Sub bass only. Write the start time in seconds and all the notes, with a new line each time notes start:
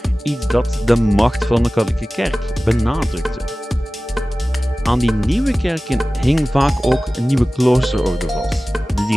0.04 A#1
0.42 A#1
0.73 F1
1.11 A#1
1.34 A#1
1.57 A#1
1.88 F1
2.25 F1
2.57 C2
2.94 F1
3.17 F1
3.40 F1
3.71 F1
4.09 F1
4.40 C2
4.77 F1
5.00 F1
5.23 G#1
5.54 G#1
5.92 G#1
6.23 D#1
6.60 G#1
6.83 G#1
7.06 G#1
7.37 G#1
7.75 G#1
8.06 D#1
8.44 G#1
8.66 G#1
8.89 G#1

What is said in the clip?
iets dat de macht van de katholieke kerk benadrukte. Aan die nieuwe kerken hing vaak ook een nieuwe kloosterorde vast, die zich